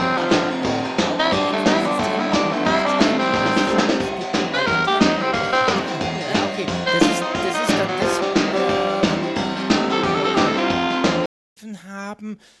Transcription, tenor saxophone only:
0.00 0.19 C4 loud
0.17 0.50 F3 loud
1.19 1.34 E4 loud
1.33 1.51 D4 loud
1.53 1.66 A3 loud
1.67 1.88 E4 loud
1.86 2.01 D4 loud
1.99 2.21 A3 loud
2.20 2.35 E4 loud
2.34 2.54 D4 medium
2.52 2.65 A3 loud
2.65 2.87 E4 loud
2.86 3.01 D4 loud
3.00 3.18 A3 loud
3.19 3.84 C4 loud
4.54 4.68 C5 loud
4.66 4.86 A#4 loud
4.87 4.99 G4 loud
5.00 5.23 D#4 medium
5.21 5.32 C4 loud
5.33 5.52 A#3 loud
5.53 5.86 C4 loud
6.86 7.00 C5 loud
7.00 7.20 F4 loud
7.21 7.36 D#4 medium
7.34 7.53 F4 medium
7.54 7.70 D#4 loud
7.68 7.87 G3 medium
7.88 8.02 F#3 loud
8.01 8.22 F3 loud
8.21 8.34 G3 loud
8.35 8.52 D#3 loud
8.53 9.19 G3 loud
9.92 10.05 A4 loud
10.03 10.16 G4 medium
10.14 10.24 A4 loud
10.25 10.36 A4 loud
10.35 10.48 G4 medium
10.46 10.57 A4 medium
10.58 11.23 F4 loud

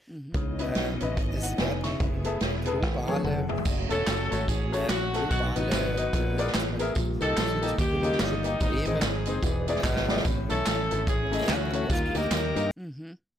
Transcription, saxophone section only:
3.90 4.47 C#4 medium
3.90 4.70 F#4 medium
3.90 4.44 A4 medium
4.48 4.89 C#4 medium
4.48 4.89 G#4 medium
4.89 5.28 A3 medium
4.89 5.28 C#4 medium
4.89 5.27 F#4 loud
5.29 6.09 B3 medium
5.29 5.55 D#4 medium
5.29 5.53 F#4 loud
5.55 6.76 D#4 medium
5.55 6.76 F#4 medium
5.55 6.79 B4 loud
7.22 7.78 D#4 medium
7.22 7.74 A4 loud
7.79 8.19 A#3 medium
7.79 8.19 D#4 medium
7.79 8.20 G4 medium
8.20 8.58 G3 medium
8.20 8.58 A#3 medium
8.20 8.60 D#4 medium
8.61 9.39 G#3 medium
8.61 8.85 C4 medium
8.61 8.84 D#4 medium
8.87 10.06 C4 medium
8.87 10.06 D#4 medium
8.87 10.10 G#4 medium
10.50 11.08 C#4 medium
10.50 11.07 E4 medium
10.50 11.04 A4 medium
11.08 11.48 C#4 medium
11.08 11.87 E4 medium
11.08 11.49 G#4 medium
11.50 11.88 A3 medium
11.50 11.88 C#4 medium
11.50 11.90 F#4 medium
11.91 12.69 A#3 medium
11.91 12.16 F4 loud
12.16 12.71 D#4 medium
12.16 12.71 G4 medium
12.16 12.71 A#4 loud

